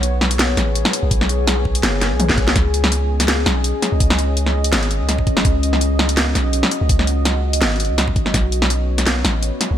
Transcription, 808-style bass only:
0, 0, Header, 1, 2, 480
1, 0, Start_track
1, 0, Tempo, 361446
1, 1477, Time_signature, 4, 2, 24, 8
1, 12987, End_track
2, 0, Start_track
2, 0, Title_t, "808-style bass"
2, 0, Program_c, 0, 38
2, 0, Note_on_c, 0, 35, 99
2, 742, Note_off_c, 0, 35, 0
2, 758, Note_on_c, 0, 33, 81
2, 1110, Note_off_c, 0, 33, 0
2, 1365, Note_on_c, 0, 35, 94
2, 1467, Note_off_c, 0, 35, 0
2, 1474, Note_on_c, 0, 35, 102
2, 2421, Note_off_c, 0, 35, 0
2, 2434, Note_on_c, 0, 30, 97
2, 2808, Note_on_c, 0, 35, 89
2, 2827, Note_off_c, 0, 30, 0
2, 3143, Note_off_c, 0, 35, 0
2, 3154, Note_on_c, 0, 35, 78
2, 3378, Note_off_c, 0, 35, 0
2, 3396, Note_on_c, 0, 37, 99
2, 4582, Note_off_c, 0, 37, 0
2, 4600, Note_on_c, 0, 35, 85
2, 4952, Note_off_c, 0, 35, 0
2, 5209, Note_on_c, 0, 37, 91
2, 5309, Note_off_c, 0, 37, 0
2, 5318, Note_on_c, 0, 37, 101
2, 6263, Note_off_c, 0, 37, 0
2, 6279, Note_on_c, 0, 32, 93
2, 6649, Note_on_c, 0, 37, 87
2, 6669, Note_off_c, 0, 32, 0
2, 6996, Note_on_c, 0, 32, 84
2, 7016, Note_off_c, 0, 37, 0
2, 7218, Note_off_c, 0, 32, 0
2, 7235, Note_on_c, 0, 37, 104
2, 8422, Note_off_c, 0, 37, 0
2, 8438, Note_on_c, 0, 35, 82
2, 8790, Note_off_c, 0, 35, 0
2, 9048, Note_on_c, 0, 37, 94
2, 9148, Note_off_c, 0, 37, 0
2, 9155, Note_on_c, 0, 37, 98
2, 10102, Note_off_c, 0, 37, 0
2, 10117, Note_on_c, 0, 32, 95
2, 10487, Note_on_c, 0, 37, 86
2, 10507, Note_off_c, 0, 32, 0
2, 10835, Note_on_c, 0, 32, 81
2, 10855, Note_off_c, 0, 37, 0
2, 11058, Note_off_c, 0, 32, 0
2, 11077, Note_on_c, 0, 35, 100
2, 12262, Note_off_c, 0, 35, 0
2, 12281, Note_on_c, 0, 33, 83
2, 12632, Note_off_c, 0, 33, 0
2, 12894, Note_on_c, 0, 35, 92
2, 12987, Note_off_c, 0, 35, 0
2, 12987, End_track
0, 0, End_of_file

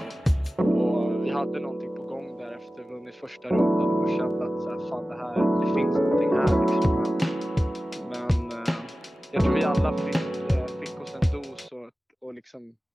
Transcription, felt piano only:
0, 0, Header, 1, 2, 480
1, 0, Start_track
1, 0, Tempo, 731707
1, 407, Time_signature, 4, 2, 24, 8
1, 7665, End_track
2, 0, Start_track
2, 0, Title_t, "Felt piano"
2, 0, Program_c, 0, 0
2, 0, Control_c, 0, 64, 127
2, 0, Note_on_c, 0, 54, 53
2, 0, Note_on_c, 0, 57, 54
2, 0, Note_on_c, 0, 62, 63
2, 0, Note_on_c, 0, 76, 78
2, 374, Note_off_c, 0, 54, 0
2, 383, Note_off_c, 0, 57, 0
2, 384, Note_on_c, 0, 54, 73
2, 385, Note_off_c, 0, 62, 0
2, 398, Note_on_c, 0, 57, 62
2, 414, Note_on_c, 0, 59, 65
2, 415, Control_c, 0, 64, 0
2, 421, Note_off_c, 0, 76, 0
2, 430, Note_on_c, 0, 62, 61
2, 444, Note_on_c, 0, 64, 71
2, 531, Control_c, 0, 64, 127
2, 2289, Note_off_c, 0, 54, 0
2, 2296, Note_off_c, 0, 57, 0
2, 2299, Note_on_c, 0, 54, 69
2, 2304, Note_off_c, 0, 59, 0
2, 2312, Note_off_c, 0, 62, 0
2, 2315, Note_on_c, 0, 57, 61
2, 2319, Note_off_c, 0, 64, 0
2, 2332, Note_on_c, 0, 59, 63
2, 2347, Note_on_c, 0, 62, 66
2, 2364, Note_on_c, 0, 64, 73
2, 3489, Note_off_c, 0, 54, 0
2, 3497, Note_off_c, 0, 57, 0
2, 3506, Note_off_c, 0, 59, 0
2, 3513, Note_off_c, 0, 62, 0
2, 3516, Note_on_c, 0, 54, 56
2, 3522, Note_off_c, 0, 64, 0
2, 3524, Note_on_c, 0, 57, 51
2, 3533, Note_on_c, 0, 59, 47
2, 3538, Note_on_c, 0, 62, 53
2, 3547, Note_on_c, 0, 64, 56
2, 3765, Note_off_c, 0, 57, 0
2, 3766, Note_off_c, 0, 59, 0
2, 3773, Note_off_c, 0, 62, 0
2, 3773, Note_on_c, 0, 68, 53
2, 3776, Note_on_c, 0, 59, 48
2, 3777, Note_off_c, 0, 64, 0
2, 3897, Note_off_c, 0, 68, 0
2, 3899, Note_off_c, 0, 59, 0
2, 3905, Note_on_c, 0, 69, 67
2, 3908, Note_on_c, 0, 61, 53
2, 4004, Note_off_c, 0, 69, 0
2, 4006, Note_off_c, 0, 61, 0
2, 4009, Note_on_c, 0, 71, 63
2, 4014, Note_on_c, 0, 62, 54
2, 4135, Note_off_c, 0, 71, 0
2, 4138, Note_off_c, 0, 62, 0
2, 4144, Note_on_c, 0, 66, 59
2, 4147, Note_on_c, 0, 57, 48
2, 4210, Note_off_c, 0, 54, 0
2, 4220, Note_on_c, 0, 54, 73
2, 4222, Note_off_c, 0, 57, 0
2, 4232, Note_on_c, 0, 57, 63
2, 4250, Note_on_c, 0, 59, 60
2, 4257, Control_c, 0, 64, 0
2, 4265, Note_on_c, 0, 61, 68
2, 4281, Note_on_c, 0, 64, 84
2, 4361, Control_c, 0, 64, 127
2, 4371, Note_off_c, 0, 66, 0
2, 6127, Note_off_c, 0, 54, 0
2, 6133, Note_off_c, 0, 57, 0
2, 6142, Note_off_c, 0, 59, 0
2, 6142, Note_on_c, 0, 54, 68
2, 6150, Note_off_c, 0, 61, 0
2, 6157, Note_on_c, 0, 57, 61
2, 6158, Note_off_c, 0, 64, 0
2, 6175, Note_on_c, 0, 59, 61
2, 6192, Note_on_c, 0, 61, 60
2, 6206, Note_on_c, 0, 66, 78
2, 7665, Note_off_c, 0, 54, 0
2, 7665, Note_off_c, 0, 57, 0
2, 7665, Note_off_c, 0, 59, 0
2, 7665, Note_off_c, 0, 61, 0
2, 7665, Note_off_c, 0, 66, 0
2, 7665, End_track
0, 0, End_of_file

